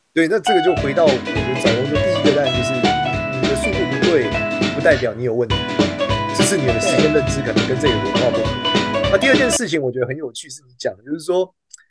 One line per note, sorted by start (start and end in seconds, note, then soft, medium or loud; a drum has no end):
0.47 0.67 F#5 loud
0.67 0.78 E5 medium
0.77 1.05 E2 medium
0.77 0.96 E2 medium
0.77 0.96 E3 medium
0.77 0.96 G#3 medium
0.77 0.95 B3 medium
0.77 0.96 D4 medium
0.77 0.94 E4 medium
0.77 1.07 D5 loud
0.77 kick loud
0.77 closed hi-hat medium
0.95 1.05 G#3 soft
0.95 1.07 B3 medium
0.95 1.06 D4 soft
0.95 1.06 E4 medium
0.95 closed hi-hat medium
1.06 1.35 F#2 medium
1.06 1.25 G#3 medium
1.06 1.25 B3 medium
1.06 1.26 D4 medium
1.06 1.25 E4 medium
1.06 snare medium
1.06 closed hi-hat medium
1.25 1.35 G#3 soft
1.25 1.36 B3 medium
1.25 1.35 D4 soft
1.25 1.36 E4 medium
1.25 1.31 B4 loud
1.25 closed hi-hat medium
1.35 1.54 E2 medium
1.35 1.65 B2 medium
1.35 1.55 E3 medium
1.35 1.55 G#3 medium
1.35 1.55 B3 medium
1.35 1.55 D4 medium
1.35 1.53 E4 medium
1.35 1.55 G#4 medium
1.35 kick loud
1.35 closed hi-hat medium
1.54 1.63 G#3 soft
1.54 1.66 B3 soft
1.54 1.64 D4 soft
1.54 1.65 E4 soft
1.54 1.65 B4 medium
1.54 closed hi-hat medium
1.64 1.95 A2 loud
1.64 1.84 G#3 medium
1.64 1.84 B3 medium
1.64 1.85 D4 medium
1.64 1.82 E4 medium
1.64 1.93 B4 medium
1.64 snare loud
1.64 closed hi-hat medium
1.83 1.95 G#3 soft
1.83 1.95 B3 medium
1.83 1.95 D4 soft
1.83 1.94 E4 medium
1.83 closed hi-hat medium
1.95 2.14 E2 medium
1.95 2.24 G#2 medium
1.95 2.14 E3 medium
1.95 2.14 G#3 medium
1.95 2.14 B3 medium
1.95 2.15 D4 medium
1.95 2.13 E4 medium
1.95 2.15 C#5 loud
1.95 kick loud
1.95 closed hi-hat medium
2.14 2.22 G#3 soft
2.14 2.25 B3 medium
2.14 2.24 D4 soft
2.14 2.25 E4 medium
2.14 2.25 D5 medium
2.14 closed hi-hat medium
2.24 2.53 F#2 medium
2.24 2.43 G#3 medium
2.24 2.43 B3 medium
2.24 2.44 D4 medium
2.24 2.42 E4 medium
2.24 2.32 D5 medium
2.24 snare loud
2.24 closed hi-hat medium
2.43 2.53 G#3 soft
2.43 2.54 B3 soft
2.43 2.53 D4 soft
2.43 2.54 E4 medium
2.43 2.85 E5 loud
2.43 closed hi-hat medium
2.53 2.73 E2 medium
2.53 2.83 E2 medium
2.53 2.73 E3 medium
2.53 2.73 G#3 loud
2.53 2.72 B3 medium
2.53 2.73 D4 medium
2.53 2.70 E4 medium
2.53 kick loud
2.53 closed hi-hat medium
2.72 2.82 G#3 soft
2.72 2.84 B3 medium
2.72 2.84 D4 soft
2.72 2.83 E4 soft
2.72 closed hi-hat medium
2.83 3.12 D2 medium
2.83 3.03 G#3 medium
2.83 3.02 B3 medium
2.83 3.03 D4 medium
2.83 3.01 E4 medium
2.83 3.04 F#5 loud
2.83 snare loud
2.83 closed hi-hat medium
3.02 3.12 G#3 soft
3.02 3.12 B3 medium
3.02 3.12 D4 soft
3.02 3.13 E4 medium
3.02 3.65 E5 medium
3.02 closed hi-hat medium
3.12 3.42 B1 medium
3.12 3.32 E2 medium
3.12 3.32 E3 medium
3.12 3.32 G#3 medium
3.12 3.32 B3 medium
3.12 3.32 D4 medium
3.12 3.30 E4 medium
3.12 kick loud
3.12 closed hi-hat medium
3.32 3.42 G#3 medium
3.32 3.43 B3 medium
3.32 3.43 D4 soft
3.32 3.42 E4 medium
3.32 closed hi-hat medium
3.42 3.71 C#2 medium
3.42 3.62 G#3 medium
3.42 3.62 B3 medium
3.42 3.62 D4 medium
3.42 3.61 E4 medium
3.42 snare medium
3.42 closed hi-hat medium
3.62 3.73 G#3 soft
3.62 3.73 B3 medium
3.62 3.73 D4 soft
3.62 3.73 E4 medium
3.62 3.68 D5 medium
3.62 closed hi-hat medium
3.72 4.01 B1 medium
3.72 3.92 E2 medium
3.72 3.92 E3 medium
3.72 3.92 G#3 medium
3.72 3.93 B3 medium
3.72 3.93 D4 medium
3.72 3.91 E4 medium
3.72 3.93 B4 medium
3.72 kick loud
3.72 closed hi-hat medium
3.91 4.03 B3 medium
3.91 4.02 D4 soft
3.91 4.02 E4 soft
3.91 4.23 G#4 medium
3.91 closed hi-hat medium
3.96 4.01 G#3 soft
4.02 4.31 A1 medium
4.02 4.21 G#3 medium
4.02 4.22 B3 medium
4.02 4.21 E4 medium
4.02 snare loud
4.02 closed hi-hat medium
4.21 4.33 B3 medium
4.21 4.33 D4 soft
4.21 4.32 E4 medium
4.21 4.33 B4 medium
4.21 closed hi-hat medium
4.25 4.32 G#3 soft
4.31 4.60 G#1 medium
4.31 4.51 E2 medium
4.31 4.51 E3 medium
4.31 4.51 G#3 medium
4.31 4.50 B3 medium
4.31 4.51 D4 medium
4.31 4.49 E4 medium
4.31 4.88 E5 medium
4.31 kick loud
4.31 closed hi-hat medium
4.50 4.60 G#3 medium
4.50 4.61 B3 medium
4.50 4.61 D4 soft
4.50 4.61 E4 medium
4.50 closed hi-hat medium
4.61 4.90 F#1 loud
4.61 4.80 G#3 medium
4.61 4.80 B3 medium
4.61 4.81 D4 medium
4.61 4.79 E4 medium
4.61 snare loud
4.61 closed hi-hat medium
4.80 4.92 G#3 medium
4.80 4.91 B3 medium
4.80 4.92 D4 medium
4.80 4.91 E4 medium
4.80 closed hi-hat medium
4.91 kick loud
4.91 crash medium
5.50 5.69 E2 medium
5.50 5.78 E2 medium
5.50 5.69 E3 medium
5.50 5.69 G#3 medium
5.50 5.68 B3 medium
5.50 5.69 D4 medium
5.50 5.67 E4 medium
5.50 5.81 B4 loud
5.50 kick loud
5.50 closed hi-hat medium
5.68 5.79 G#3 soft
5.68 5.79 B3 medium
5.68 5.80 D4 soft
5.68 5.79 E4 medium
5.68 snare soft
5.68 closed hi-hat medium
5.79 5.98 E2 medium
5.79 5.97 F#2 medium
5.79 5.98 E3 medium
5.79 5.99 G#3 medium
5.79 5.98 B3 medium
5.79 5.99 D4 medium
5.79 5.97 E4 medium
5.79 6.00 D5 medium
5.79 snare loud
5.79 closed hi-hat medium
5.98 6.07 G#3 soft
5.98 6.09 B3 medium
5.98 6.08 D4 medium
5.98 6.08 E4 medium
5.98 6.05 C#5 medium
5.98 muted upright bass stroke soft
5.98 closed hi-hat medium
6.08 6.37 G#2 medium
6.08 6.27 G#3 medium
6.08 6.27 B3 medium
6.08 6.28 D4 medium
6.08 6.25 E4 medium
6.08 6.39 B4 medium
6.08 kick loud
6.08 closed hi-hat medium
6.27 6.36 G#3 soft
6.27 6.37 B3 medium
6.27 6.37 D4 soft
6.27 6.38 E4 medium
6.27 closed hi-hat medium
6.37 6.57 E2 medium
6.37 6.67 F#2 medium
6.37 6.57 E3 medium
6.37 6.57 G#3 medium
6.37 6.56 B3 medium
6.37 6.57 D4 medium
6.37 6.55 E4 medium
6.37 6.68 D5 medium
6.37 snare loud
6.37 closed hi-hat medium
6.56 6.67 G#3 soft
6.56 6.68 B3 medium
6.56 6.68 D4 soft
6.56 6.67 E4 medium
6.56 closed hi-hat medium
6.67 6.86 E2 medium
6.67 6.97 E2 medium
6.67 6.87 E3 medium
6.67 6.87 G#3 medium
6.67 6.87 B3 medium
6.67 6.87 D4 loud
6.67 6.85 E4 medium
6.67 6.86 E5 loud
6.67 kick loud
6.67 closed hi-hat medium
6.87 6.97 G#3 medium
6.87 6.98 B3 medium
6.87 6.97 D4 medium
6.87 6.97 E4 medium
6.87 7.42 E5 medium
6.87 snare soft
6.87 closed hi-hat medium
6.97 7.26 D2 loud
6.97 7.16 E2 medium
6.97 7.17 E3 medium
6.97 7.17 G#3 medium
6.97 7.16 B3 medium
6.97 7.17 D4 medium
6.97 7.14 E4 medium
6.97 snare loud
6.97 closed hi-hat medium
7.16 7.25 G#3 soft
7.16 7.27 B3 medium
7.16 7.25 D4 medium
7.16 7.26 E4 medium
7.16 closed hi-hat medium
7.26 7.55 B1 loud
7.26 7.45 G#3 medium
7.26 7.45 B3 medium
7.26 7.46 D4 medium
7.26 7.44 E4 medium
7.26 kick loud
7.26 closed hi-hat medium
7.45 7.56 G#3 soft
7.45 7.56 B3 medium
7.45 7.56 D4 soft
7.45 7.56 E4 medium
7.45 closed hi-hat medium
7.56 7.85 A1 loud
7.56 7.75 E2 medium
7.56 7.76 E3 medium
7.56 7.76 G#3 medium
7.56 7.75 B3 medium
7.56 7.76 D4 loud
7.56 7.73 E4 loud
7.56 snare loud
7.56 closed hi-hat medium
7.75 7.85 G#3 medium
7.75 7.86 B3 medium
7.75 7.85 D4 medium
7.75 7.85 E4 medium
7.75 closed hi-hat soft
7.85 8.14 G#1 medium
7.85 8.04 E2 medium
7.85 8.05 E3 medium
7.85 8.05 G#3 medium
7.85 8.04 B3 medium
7.85 8.04 D4 medium
7.85 8.02 E4 medium
7.85 8.13 B4 loud
7.85 kick loud
7.85 snare soft
7.85 closed hi-hat medium
8.03 8.14 G#3 soft
8.03 8.15 B3 medium
8.03 8.15 D4 medium
8.03 8.14 E4 medium
8.03 closed hi-hat medium
8.14 8.44 F#1 loud
8.14 8.34 E2 medium
8.14 8.34 E3 medium
8.14 8.34 G#3 medium
8.14 8.32 B3 medium
8.14 8.34 D4 medium
8.14 8.31 E4 medium
8.14 8.33 D5 medium
8.14 snare loud
8.14 closed hi-hat medium
8.33 8.43 G#3 soft
8.33 8.44 B3 medium
8.33 8.44 D4 medium
8.33 8.44 E4 medium
8.33 8.44 C#5 medium
8.33 closed hi-hat medium
8.44 8.73 E1 medium
8.44 8.63 G#3 medium
8.44 8.63 B3 medium
8.44 8.64 D4 medium
8.44 8.61 E4 medium
8.44 8.64 B4 medium
8.44 kick loud
8.44 closed hi-hat medium
8.62 8.73 G#3 soft
8.62 8.74 B3 medium
8.62 8.74 D4 medium
8.62 8.73 E4 medium
8.62 8.94 B4 loud
8.62 closed hi-hat medium
8.74 9.03 G#1 medium
8.74 8.93 E2 medium
8.74 8.93 E3 medium
8.74 8.93 G#3 medium
8.74 8.93 B3 medium
8.74 8.93 D4 medium
8.74 8.91 E4 medium
8.74 snare loud
8.74 closed hi-hat loud
8.92 9.03 G#3 soft
8.92 9.04 B3 medium
8.92 9.04 D4 medium
8.92 9.03 E4 medium
8.92 9.04 C#5 medium
8.92 closed hi-hat medium
9.04 9.32 B1 medium
9.04 9.23 E2 medium
9.04 9.23 E3 medium
9.04 9.23 G#3 medium
9.04 9.23 B3 medium
9.04 9.23 D4 medium
9.04 9.22 E4 loud
9.04 9.09 D5 loud
9.04 kick loud
9.04 closed hi-hat medium
9.23 9.32 G#3 medium
9.23 9.33 B3 medium
9.23 9.33 D4 soft
9.23 9.33 E4 medium
9.23 9.52 E5 loud
9.23 snare soft
9.23 closed hi-hat medium
9.33 9.56 C#2 loud
9.33 9.52 E2 medium
9.33 9.52 E3 medium
9.33 9.52 G#3 medium
9.33 9.52 B3 medium
9.33 9.52 D4 medium
9.33 9.51 E4 medium
9.33 snare loud
9.33 closed hi-hat medium
9.52 9.56 B3 medium
9.52 9.56 E4 medium
9.52 9.56 D5 loud
9.52 closed hi-hat medium